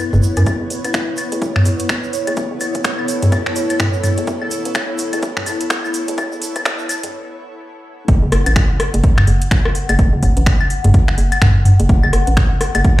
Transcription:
Already playing: B3 E4 B4 C#5
0.13 F#1, mid tom, shaker
0.23 shaker
0.37 F#2, closed hi-hat, claves, shaker
0.46 F#1 B3 C#5, kick, closed hi-hat, claves, shaker
0.61 F#1
0.70 F#1, open hi-hat, shaker
0.84 A1 E4, closed hi-hat, claves, shaker
0.94 finger snap, kick, closed hi-hat, shaker
1.17 open hi-hat, claves, shaker
1.31 F#1 A4, closed hi-hat, shaker
1.42 kick, closed hi-hat, shaker
1.56 finger snap, mid tom, claves
1.65 F#1, open hi-hat, shaker
1.79 closed hi-hat, shaker
1.89 finger snap, kick, closed hi-hat, claves, shaker
2.03 shaker
2.13 open hi-hat, shaker
2.27 F#1, closed hi-hat, claves, shaker
2.37 F#1, kick, closed hi-hat, shaker
2.51 F#1
2.60 F#1, open hi-hat, claves, shaker
2.74 A1, kick, closed hi-hat, shaker
2.84 finger snap, kick, closed hi-hat, shaker
2.99 claves
3.08 open hi-hat, shaker
3.23 F#1, closed hi-hat, mid tom, shaker
3.32 kick, closed hi-hat, claves, shaker
3.46 finger snap
3.56 F#1, open hi-hat, shaker
3.70 closed hi-hat, claves, shaker
3.79 finger snap, kick, closed hi-hat, mid tom, shaker
3.93 shaker
4.03 mid tom, open hi-hat, claves, shaker
4.17 F#1, closed hi-hat, shaker
4.27 F#1, kick, closed hi-hat, shaker
4.42 F#1, claves
4.51 open hi-hat, shaker
4.65 A1, closed hi-hat, shaker
4.75 finger snap, kick, closed hi-hat, claves, shaker
4.98 open hi-hat, shaker
5.13 F#1, closed hi-hat, claves, shaker
5.22 kick, closed hi-hat, shaker
5.37 finger snap, mid tom
5.46 F#1, open hi-hat, claves, shaker
5.61 closed hi-hat, shaker
5.70 finger snap, kick, closed hi-hat, shaker
5.84 claves, shaker
5.94 open hi-hat, shaker
6.08 F#1, closed hi-hat, shaker
6.18 kick, closed hi-hat, claves, shaker
6.32 F#1, shaker
6.42 F#1, open hi-hat, shaker
6.56 A1, kick, closed hi-hat, claves, shaker
6.65 finger snap, kick, closed hi-hat, shaker
6.79 shaker
6.89 open hi-hat, claves, shaker
7.03 F#1, closed hi-hat, mid tom, shaker
8.08 F#1 F#5, kick, closed hi-hat
8.23 F#1
8.32 F#1, cross-stick, open hi-hat
8.46 A1, closed hi-hat, claves
8.56 finger snap, kick, closed hi-hat
8.80 cross-stick, open hi-hat
8.94 F#1, closed hi-hat
9.04 kick, closed hi-hat
9.18 finger snap, mid tom, claves
9.27 F#1, open hi-hat
9.42 closed hi-hat
9.51 finger snap, kick, closed hi-hat
9.65 cross-stick
9.75 open hi-hat
9.89 F#1, closed hi-hat, claves
9.99 F#1, kick, closed hi-hat
10.13 F#1
10.23 F#1, kick, open hi-hat
10.37 A1, closed hi-hat
10.46 finger snap, kick, closed hi-hat
10.61 claves
10.70 open hi-hat
10.84 F#1, closed hi-hat, mid tom
10.94 kick, closed hi-hat
11.08 finger snap
11.18 F#1, open hi-hat
11.32 closed hi-hat, claves
11.42 finger snap, kick, closed hi-hat, mid tom
11.65 mid tom, open hi-hat
11.80 F#1, closed hi-hat
11.89 F#1, kick, closed hi-hat
12.03 F#1, claves
12.13 F#1, cross-stick, open hi-hat
12.27 A1, closed hi-hat
12.37 finger snap, kick, closed hi-hat
12.61 cross-stick, open hi-hat
12.75 F#1, closed hi-hat, claves
12.84 kick, closed hi-hat

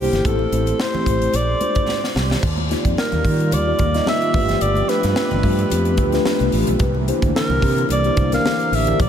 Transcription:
Already playing: A#3 D4 D#4 E4 G4
0.00 C5
0.12 G1, snare, closed hi-hat, low conga
0.25 A1 A3 C4 E4 G4 A4 C5, kick, closed hi-hat, low conga
0.39 high conga
0.52 A1 A3 C4 E4 G4 C5, closed hi-hat
0.66 closed hi-hat, high conga
0.80 C5, snare
0.94 A3 C4 E4 G4 C5, low conga
1.06 A1, kick, closed hi-hat, muted conga
1.22 closed hi-hat
1.33 A#1 D5, closed hi-hat, high conga
1.61 G#3 D4 F4 G4 C5, closed hi-hat, muted conga, high conga
1.75 kick, closed hi-hat
1.87 snare, muted conga, high conga
2.04 snare
2.15 C2, snare, muted conga
2.30 snare, low conga
2.42 D#2 D#3 G3 F4, kick, crash, muted conga
2.57 high conga
2.69 A#3 D#4 F4 G4 D5, snare, closed hi-hat, muted conga
2.85 F2, kick, closed hi-hat
2.97 A#4, snare, muted conga
3.12 D#2, closed hi-hat, low conga
3.25 D#3, kick, open hi-hat
3.40 closed hi-hat
3.51 D#2 D5, closed hi-hat, muted conga, high conga
3.66 A#3 D#4 F4 G4 D5
3.79 D#2, kick, closed hi-hat, high conga
3.94 A#3 D#4 F4 G4 D#5, snare, closed hi-hat
4.06 E5, snare, high conga
4.22 closed hi-hat
4.34 G1 F3 A3 B3 F4 G4 B4, kick, open hi-hat, muted conga
4.49 snare, closed hi-hat, low conga
4.61 G1 D5, closed hi-hat
4.75 closed hi-hat, high conga
4.89 A3 D4 F4 G4 B4, snare, closed hi-hat
5.03 G2, snare, closed hi-hat
5.16 snare
5.31 G1, closed hi-hat, low conga
5.43 G2 A3 D4 F4 G4 B4, kick, open hi-hat
5.59 closed hi-hat
5.70 F2, closed hi-hat, muted conga, high conga
5.85 closed hi-hat
5.97 D2, kick, closed hi-hat, high conga
6.12 A3 D4 F4 G4 B4, snare, closed hi-hat
6.25 snare, high conga
6.40 C2, closed hi-hat
6.52 A1, open hi-hat, muted conga
6.67 B1, closed hi-hat, low conga
6.79 C2 D3 E3 A#3, kick, closed hi-hat
6.95 high conga
7.07 A#3 D4 E4 G4 C5, closed hi-hat
7.22 D2, kick, closed hi-hat
7.36 A#4, snare
7.49 C2, low conga
7.62 C3, kick, open hi-hat, muted conga
7.78 closed hi-hat
7.89 C2 D5, closed hi-hat, muted conga, high conga
8.04 A#3 D4 E4 G4 C5, closed hi-hat
8.17 C2, kick, closed hi-hat, high conga
8.32 E3 A#3 D4 G4 A#4 F5, snare, closed hi-hat
8.45 snare, muted conga, high conga
8.60 closed hi-hat
8.72 A1 E5, open hi-hat, muted conga
8.86 A#3 D4 E4 G4 A#4, closed hi-hat, low conga
9.00 A#1 G#4 D5, kick, closed hi-hat

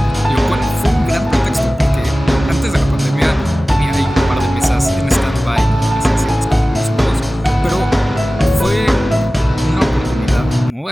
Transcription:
Already playing: G#3 B3 E4 G#4 G#5
0.12 G#1, closed hi-hat
0.19 G#5
0.25 A5
0.37 G#1, kick, snare, closed hi-hat
0.60 G#1 G#5, closed hi-hat
0.84 D#2 F#5, kick, closed hi-hat
1.08 G#1 E5, closed hi-hat
1.27 A5
1.32 G#1 G#5, kick, snare, closed hi-hat
1.55 B1 E5, closed hi-hat
1.78 C#2 C#3 G#3 C#4 E5, kick, closed hi-hat
1.82 E4 G#4
2.02 C#2, closed hi-hat
2.27 C#2, kick, snare, closed hi-hat
2.50 C#2, closed hi-hat
2.75 C#2, kick, closed hi-hat
2.97 C#3, closed hi-hat
3.21 C#2, kick, snare, closed hi-hat
3.45 E2, closed hi-hat
3.68 F#1 F#3 C#4 F#4 A4 A5, kick, closed hi-hat
3.91 F#1, closed hi-hat
4.06 A5
4.16 F#1, kick, snare, closed hi-hat
4.39 F#1 G#5, closed hi-hat
4.62 C#2 F#5, kick, closed hi-hat
4.84 F#1 E5, closed hi-hat
5.11 F#1, kick, snare, closed hi-hat
5.34 B1, closed hi-hat
5.56 A1 A2 A3 C#4 E4 A4 A5, kick, closed hi-hat
5.82 A1, closed hi-hat
5.91 A5
6.05 A1, kick, snare, closed hi-hat
6.28 A1 G#5, closed hi-hat
6.50 A1 F#5, kick, closed hi-hat
6.75 A2 E5, closed hi-hat
6.98 A1, kick, snare, closed hi-hat
7.22 A1, closed hi-hat
7.44 G#1 G#2 E3 G#3 B3 E4 G#4 B4 F#5, kick, closed hi-hat
7.69 G#1, closed hi-hat
7.80 F#5
7.92 G#1, kick, snare, closed hi-hat
8.16 G#1 E5, closed hi-hat
8.39 D#2 C#5, kick, closed hi-hat
8.60 G#1 B4
8.65 closed hi-hat
8.87 G#1, kick, snare, closed hi-hat
9.11 A1 E5, closed hi-hat
9.34 B1 B2 D#3 F#3 B3 D#4 A4 B4, kick, closed hi-hat
9.57 B1, closed hi-hat
9.81 B1, kick, snare, closed hi-hat
10.05 B1, closed hi-hat
10.28 B1, kick, closed hi-hat
10.51 B2, closed hi-hat

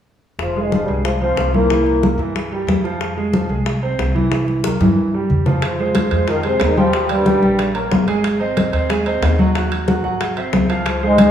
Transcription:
0.39 F1 F3 F4, high bongo, high conga
0.56 G#3 G#4, high conga
0.62 G#2 G#3
0.71 F3 F4, high bongo, high conga
0.84 G2 G3
0.88 C2 G#3 G#4, high conga
1.04 F3 F4, high bongo, high conga
1.21 F3 C4 F4 C5, high conga
1.36 C2, high bongo, low bongo, high conga
1.54 A#2 E3 A#3 E4, high conga
1.70 E3 E4, high bongo, high conga
1.86 high bongo, high conga
2.03 A#3 A#4, high bongo, high conga
2.18 G2 E3 E4, high bongo
2.36 high bongo, high conga
2.52 G3 G4, high conga
2.67 F2, high bongo, low bongo, high conga
2.84 F3 F4, high bongo, high conga
3.01 high bongo, high conga
3.17 G#3 G#4, high conga
3.33 F3 F4, high bongo, high conga
3.49 C2 G#3 G#4, high conga
3.66 high bongo, high conga
3.83 C4 C5, high conga
3.99 C2, high bongo, low bongo, high conga
4.15 E3 E4, high conga
4.31 E3 E4, high bongo, high conga
4.48 high bongo, high conga
4.64 A#3 A#4, high bongo, high conga
4.80 G2 E3 E4, high bongo, high conga
5.14 G3 G4
5.30 F2, low conga
5.46 F3 F4, low bongo, low conga
5.62 F3 F4, high bongo, high conga, high timbale
5.79 G#3 G#4 C5, high conga
5.95 high bongo, high conga, high timbale, low timbale
6.11 F2 G#3 G#4 C5, high conga, high timbale
6.27 D#3 F3 D#4 F4 F5, high bongo, high conga, high timbale
6.43 C3 G#3 C4 G#4 C5, high conga, high timbale
6.60 D#2 D#3 D#4, high bongo, low bongo, high conga, high timbale, low timbale
6.77 F3 G3 F4 G4 G5, high conga
6.93 G3 G4 G5, high bongo, high timbale
7.09 G2 G3, high bongo, high conga, high timbale
7.25 G3 G4 G5, high bongo, high conga, low timbale
7.42 A#1 G3 G4 G5, high bongo
7.59 high bongo, high conga, high timbale
7.75 A#3 A#4 C#5, high conga, high timbale
7.91 G#1, high bongo, low bongo, high conga, low timbale
8.08 G#3 G#4 G#5, high bongo, high conga, high timbale
8.24 high bongo, high conga, high timbale
8.40 C4 C5 D#5, high conga
8.57 high bongo, high conga, high timbale, low timbale
8.73 D#2 C4 C5 D#5, high conga, high timbale
8.89 G#3 G#4 G#5, high bongo, high conga, high timbale
9.06 C4 C5 D#5, high conga, high timbale
9.22 D#2, high bongo, low bongo, high conga, high timbale, low timbale
9.39 F#3 F#4 F#5, high conga
9.55 F#3 F#4 F#5, high bongo, high conga, high timbale
9.72 high bongo, high conga, high timbale
9.88 F#3 F#4 F#5, high bongo, high conga, low timbale
10.04 G#1 F#3 F#4 F#5, high bongo
10.21 high bongo, high conga, high timbale
10.37 C4 C5 E5, high conga, high timbale
10.53 C#2, high bongo, low bongo, high conga, low timbale
10.69 F3 F4 F5, high bongo, high conga, high timbale
10.86 F3 F4, high bongo, high conga, high timbale
11.02 G#2 G#3 G#4 C5, high conga
11.18 high bongo, high conga, high timbale, low timbale

